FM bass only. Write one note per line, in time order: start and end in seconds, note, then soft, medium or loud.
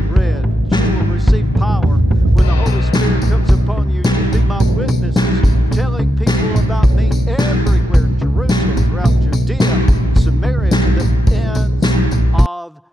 0.00 0.12 G#1 medium
0.16 0.41 A1 loud
0.44 0.68 A1 medium
0.72 0.96 A1 loud
1.00 1.25 G#1 loud
1.28 1.52 A1 loud
1.55 1.80 B1 medium
1.83 2.07 A1 loud
2.11 2.35 A1 medium
2.38 2.63 B1 medium
2.66 2.91 B1 loud
2.95 3.19 B1 loud
3.23 3.47 A#1 medium
3.49 3.74 B1 loud
3.77 4.02 C#2 medium
4.05 4.29 B1 loud
4.32 4.57 A#1 medium
4.61 4.85 B1 medium
4.88 5.13 B1 loud
5.16 5.41 B1 loud
5.44 5.68 A#1 medium
5.71 5.96 B1 loud
5.99 6.24 C#2 loud
6.27 6.51 B1 loud
6.54 6.79 A#1 medium
6.83 7.08 B1 medium
7.11 7.35 B1 medium
7.38 7.63 B1 loud
7.66 7.91 A#1 medium
7.94 8.18 B1 loud
8.21 8.46 C#2 loud
8.49 8.74 B1 loud
8.77 9.02 A#1 medium
9.04 9.29 B1 loud
9.32 9.57 B1 loud
9.61 9.85 B1 loud
9.88 10.13 A#1 medium
10.16 10.41 B1 loud
10.44 10.69 C#2 medium
10.73 10.97 B1 loud
11.01 11.25 A#1 medium
11.27 11.52 B1 medium
11.56 11.80 B1 medium
11.84 12.08 B1 loud
12.12 12.36 A#1 medium
12.38 12.46 B1 loud